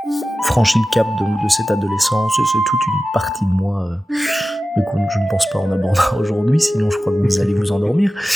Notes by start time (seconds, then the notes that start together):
0.05 D4
0.22 G5
0.39 B5
0.57 A5
0.72 B5
0.89 A5
1.21 G5
1.37 G#5
1.54 A5
1.88 B5
2.03 C6
2.88 B5
3.04 A5
4.09 D4
4.27 E5
4.62 F5
4.79 D5
4.96 F5
5.13 E5
5.47 D5
5.65 B4
5.82 D5
5.86 C5
6.18 G#4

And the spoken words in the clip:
franchi le cap de, de cette adolescence, et c'est toute une partie de moi, euh, qu'on je ne pense pas en abordera aujourd'hui, sinon je crois que vous allez vous endormir.